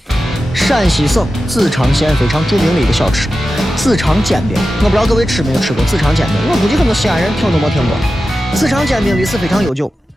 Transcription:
0.10 E1 E2 B2 E3, kick, ride
0.34 E1 E2 B2, ride
0.60 A#1 A#2 F3 A#3, snare, ride
0.84 E1 E2 B2 E3, kick, ride
1.09 E1 E2 B2, kick, ride
1.34 E1 E2 B2, ride
1.59 snare, ride
1.83 G1 G2 D3 G3, kick, ride
2.08 A1 A2 E3 A3, kick, ride
2.33 ride
2.57 G1 G2 D3 G3, snare, ride
2.82 E1 E2 B2 E3, kick, ride
3.07 E1 E2 B2, kick, ride
3.31 D2 D3 A3 D4, ride
3.46 snare
3.57 E1 E2 B2 E3, snare, ride
3.81 E1 E2 B2, ride
4.05 E1 E2 B2 E3, kick, ride
4.30 E1 E2 B2, ride
4.55 A#1 A#2 F3 A#3, snare, ride
4.80 E1 E2 B2 E3, kick, ride
5.04 E1 E2 B2, kick, ride
5.30 E1 E2 B2, ride
5.43 snare
5.54 snare, ride
5.77 G1 G2 D3 G3, kick, ride
6.02 A1 A2 E3 A3, kick, ride
6.28 ride
6.53 G1 G2 D3 G3, snare, ride
6.77 B1 B2 F#3 B3, kick, ride
7.03 E1 E2 B2 E3, snare
7.16 snare
7.40 high tom
7.52 E2 E3 B3 E4, mid tom
7.77 E1 E2 B2 E3, floor tom
7.89 floor tom
8.02 E1 E2 B2 E3 G#5, kick, closed hi-hat
8.27 B1 B2 F#3 B3 F#5, closed hi-hat
8.52 E1 E2 B2, snare, closed hi-hat
8.76 E1 E2 B2 E3 E5, closed hi-hat
8.89 kick
9.02 E1 E2 B2, kick, closed hi-hat
9.06 E5
9.26 G1 G2 D3 G3 C#5, closed hi-hat
9.51 E1 E2 B2, snare, closed hi-hat

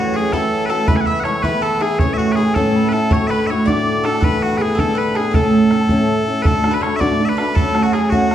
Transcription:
Already playing: A2 E3 F#3 A3 C#4 F#4 F#5
0.13 F#3 A3 C#4 F#4 G#4 G#5
0.32 F#3 A3 C#4 F#4 A4 B5, bodhran
0.37 A5
0.66 A4 B4
0.70 A3 C#4 F#4 A4 A5, bodhran
0.88 E3 G#3 B3 E4 B4 B5, bodhran
0.96 G#5
1.01 F#5
1.06 E5 E6, bodhran
1.20 C#5 F#5
1.25 E3 G#3 B3 E4 C#5 C#6, bodhran
1.43 E3 G#3 B3 E4 B4 B5, bodhran
1.62 A4 B5
1.67 A5
1.80 B3 E4 G#4 G#5, bodhran
1.99 A2 E3 A3 C#4 E4 C#5 C#6, bodhran
2.14 F#4 E5
2.18 F#4, bodhran
2.32 G#4 B4
2.37 E3 A3 C#4 E4 G#4 B5
2.42 G#5
2.55 A2 E3 A3 C#4 E4 A4 A5, bodhran
2.76 B5
2.89 A4 B4, bodhran
2.93 A3 C#4 E4 A4 A5
3.11 D2 A2 D3 A3 D4 F#4 C#5 C#6, bodhran
3.27 B4 E5 B5, bodhran
3.47 D3 D4 C#5 E5 E6
3.51 A3 F#4 C#6
3.66 D2 A2 D3 A3 D4 F#4 D5 D6, bodhran
4.03 A3 D4 F#4 A4, bodhran
4.08 D3
4.21 D3 E3 B3 D4 B4 B5, bodhran
4.25 G#4
4.41 F#4 F#5, bodhran
4.58 D3 B3 D4 G#4 B4 G#5
4.62 G#4
4.75 D4 G#4 A4 A5, bodhran
4.79 D3 E3 B3 A4
4.95 B4 B5
5.15 B3 D4 G#4 G#5, bodhran
5.31 A2 A3 C#4 E4 A4 G#5, bodhran
5.36 A4
5.47 A5
5.52 bodhran
5.71 A3 C#4 E4 A4, bodhran
5.89 A2 A3 C#4 E4 A4, bodhran
6.26 C#4 E4 A4
6.42 D2 A2 A4 B4 A5, bodhran
6.46 D3 A3 D4 F#4 A4
6.63 D3 A3 D4 F#4, bodhran
6.71 B4 B5
6.81 D3 A3 D4 C#5 C#6, bodhran
6.86 F#4
6.96 D5 E5
7.00 D2 A2 D3 A3 D4 F#4 D5 D6, bodhran
7.10 bodhran
7.20 D3 A3 D4 F#4
7.25 B4 E5
7.29 B5
7.37 A3 D4 F#4 B4 B5, bodhran
7.41 D3
7.55 F#3 A3 C#4 F#4 A4 A5, bodhran
7.75 A3 C#4 F#4, bodhran
7.83 F#4 F#5
7.93 F#3 A3 C#4 F#4 G#4 G#5 B5, bodhran
8.03 G#4
8.10 A3 C#4 F#4 F#5, bodhran
8.14 F#3
8.22 bodhran
8.31 bodhran

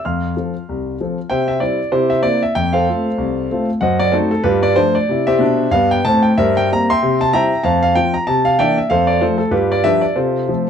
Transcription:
0.05 F2 F5 C6 F6
0.36 F3 C4 A4
0.69 C2
1.01 F3 C4 A4
1.30 C3 C5 E5 G5
1.48 E5
1.60 G3 C4 E4 D5
1.92 C3 E4 G4 C5
2.10 E5
2.23 A#3 C4 E4 D5
2.43 E5
2.55 F2 G5
2.73 A4 C5 F5
2.89 A3 C4 F4
3.18 C2
3.51 A3 C4 F4
3.81 F#2 C5 D#5 F#5
3.99 D5
4.12 A3 C4 D#4 F#4 A4 C5
4.31 A4
4.44 G2 F4 G4 B4
4.63 D5
4.76 F3 A3 D4 C5
4.95 D5
5.09 C3 E4
5.27 G4 C5 E5
5.39 B2 D4
5.71 G2 B3 F5
5.91 G5
6.05 A2 C4 A5
6.23 G5
6.38 G2 A#4 C5 E5
6.57 G5
6.72 G3 A#3 C4 A#5
6.90 E5 G5 C6
7.03 C3
7.21 A5
7.33 G3 C4 E4 E5 G5 A#5
7.63 F2 C5 F5 A5
7.82 F5
7.95 F3 C4 F4 G5
8.14 A#5
8.27 C3 A5
8.45 F5
8.59 E3 A#3 D4 D5 E5 G5
8.78 E5
8.90 F2 A4 C5 F5
9.07 D5
9.21 F3 A3 F4 A4 C5
9.38 A4
9.51 G2 F4 G4 B4
9.72 D5
9.84 F3 G3 D4 G4 B4 E5
10.01 D5
10.16 C3 F4 A4 C5
10.49 F3 A3 C4

